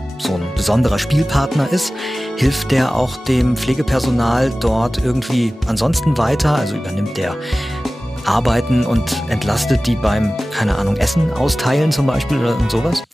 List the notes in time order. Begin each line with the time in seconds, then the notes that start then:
Already playing: D3 B3 F#4 E5 F#5 A5
0.09 closed hi-hat
0.24 A4, snare, closed hi-hat
0.41 C#5
0.57 E1, kick, closed hi-hat
0.72 closed hi-hat
0.85 A1 A3 E4 F#4 D5 F#5 C#6, kick, closed hi-hat
0.89 A4 C#5
1.04 C#5, closed hi-hat
1.19 F#3 F#4, closed hi-hat
1.32 A3 E4 F#4, kick, closed hi-hat
1.36 G#4
1.51 B4, snare, closed hi-hat
1.64 A3 E4 F#4
1.68 G4
1.74 G#5
1.82 closed hi-hat
1.99 A4, snare, closed hi-hat
2.14 E3 E4, closed hi-hat
2.46 G#1 F#3 F#4, kick, closed hi-hat
2.62 closed hi-hat
2.78 muted fingered electric bass stroke, snare, closed hi-hat
2.94 F#1, closed hi-hat
3.09 closed hi-hat
3.25 E1, closed hi-hat
3.38 A1 A3 E4 F#4, kick, closed hi-hat
3.42 C#5
3.73 closed hi-hat
3.85 C#2 A3 E4 F#4 C#5, kick, closed hi-hat
4.03 snare, closed hi-hat
4.18 A3 E4 F#4 D5, closed hi-hat
4.28 E5
4.34 B1, closed hi-hat
4.51 closed hi-hat
4.67 A1, kick, closed hi-hat
4.83 closed hi-hat
4.99 B1, kick, closed hi-hat
5.15 closed hi-hat
5.30 snare, closed hi-hat
5.47 closed hi-hat
5.62 A1, kick, snare, closed hi-hat
5.78 closed hi-hat
5.92 D2 D3 B3 F#4 B4 E5, kick, closed hi-hat
6.26 F#3 F#4, closed hi-hat
6.39 D3 B3 F#4 D5, kick, closed hi-hat
6.57 E5, snare, closed hi-hat
6.71 B3 D4 F#4 D5 E5
6.89 closed hi-hat
7.06 C#5, snare, closed hi-hat
7.21 E3 E4 B4 A5 D6, closed hi-hat
7.52 C#2 F#3 F#4 C#5, kick, closed hi-hat
7.70 closed hi-hat
7.85 muted fingered electric bass stroke, snare, closed hi-hat
8.02 B1
8.17 snare, closed hi-hat
8.32 A1, closed hi-hat
8.46 D2 D3 B3 F#4 D5 E5, kick, closed hi-hat
8.82 closed hi-hat
8.94 E2 D3 B3 F#4 E5, kick, closed hi-hat
9.12 G#5, snare, closed hi-hat
9.26 D3 B3 F#4 F#5, closed hi-hat
9.31 F#5
9.43 D2, closed hi-hat
9.60 E5, closed hi-hat
9.75 B1 D5, kick, closed hi-hat
10.06 D2 E5, kick, closed hi-hat
10.24 closed hi-hat
10.39 A4, snare, closed hi-hat
10.55 B4
10.71 G#1, kick, open hi-hat
10.86 closed hi-hat
11.00 C#2 C#3 G#3 G#4 B4 C#5 E5 B5, kick, closed hi-hat
11.19 B4, closed hi-hat
11.33 F#3 F#4, closed hi-hat
11.47 C#3 G#3 B4 F#5, kick, closed hi-hat
11.51 B4
11.66 E5, snare, closed hi-hat
11.78 C#3 G#3 B4 D5 E5
11.97 muted fingered electric bass stroke, closed hi-hat
12.12 B1 C#5, snare, closed hi-hat
12.28 E3 E4, closed hi-hat
12.45 B4
12.60 A1 F#3 F#4, kick, closed hi-hat
12.76 C#5, closed hi-hat
12.90 G#4, muted fingered electric bass stroke, snare, closed hi-hat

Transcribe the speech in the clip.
so ein besonderer Spielpartner ist, hilft der auch dem Pflegepersonal dort irgendwie ansonsten weiter? Also übernimmt der Arbeiten und entlastet die beim, keine Ahnung, Essen austeilen zum Beispiel oder irgend sowas?